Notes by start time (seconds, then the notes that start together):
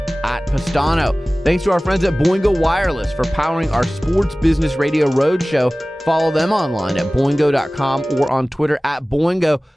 Already playing: F1 G#4 A#4 D5
0.08 C5, snare, closed hi-hat
0.27 A#4, closed hi-hat
0.47 F1 G#4, kick, closed hi-hat
0.58 snare
0.67 snare, closed hi-hat
0.77 F2 G4
0.87 F2, kick, closed hi-hat
0.93 F4, closed hi-hat
1.00 closed hi-hat
1.06 F1 G4, kick, closed hi-hat
1.26 F1, kick, open hi-hat
1.45 G1 A#4, kick, closed hi-hat
1.66 G#4, closed hi-hat
1.72 closed hi-hat
1.79 closed hi-hat
1.85 G1 A#4, closed hi-hat
1.91 closed hi-hat
1.96 closed hi-hat
2.00 closed hi-hat
2.05 C5, closed hi-hat
2.25 snare, closed hi-hat
2.35 D5
2.45 G1, kick, closed hi-hat
2.55 C5, closed hi-hat
2.64 G1 A#4, kick, closed hi-hat
2.84 G1 C5, kick, closed hi-hat
3.04 G1 D5, kick, closed hi-hat
3.23 C5, snare, closed hi-hat
3.43 A#4, closed hi-hat
3.63 G2 G#4, kick, open hi-hat
3.74 snare
3.83 G4, snare, closed hi-hat
4.02 G2 G#4, kick, closed hi-hat
4.08 closed hi-hat
4.13 closed hi-hat
4.18 closed hi-hat
4.22 G1 A#4, kick, closed hi-hat
4.42 C2, kick, open hi-hat
4.53 kick
4.62 A#4 C5, closed hi-hat
4.81 G#4, closed hi-hat
4.88 closed hi-hat
4.95 closed hi-hat
5.01 A#4, closed hi-hat
5.06 closed hi-hat
5.12 closed hi-hat
5.16 closed hi-hat
5.21 C5, closed hi-hat
5.41 A#4, snare, closed hi-hat
5.51 D5
5.60 closed hi-hat
5.71 C5, closed hi-hat
5.80 A#4, closed hi-hat
6.00 C5, closed hi-hat
6.19 C5 D5, closed hi-hat
6.39 C5, snare, closed hi-hat
6.59 A#4, closed hi-hat
6.79 G#4, closed hi-hat
6.89 snare
6.99 snare, closed hi-hat
7.09 G4
7.18 closed hi-hat
7.25 F4, closed hi-hat
7.31 closed hi-hat
7.38 G4, closed hi-hat
7.58 open hi-hat
7.77 A#4 D5, closed hi-hat
7.97 G#4, closed hi-hat
8.04 closed hi-hat
8.10 closed hi-hat
8.17 A#4, closed hi-hat
8.22 closed hi-hat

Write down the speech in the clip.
at Postano. Thanks to our friends at Boingo Wireless for powering our Sports Business Radio Roadshow Follow them online at boingo.com or on Twitter at boingo.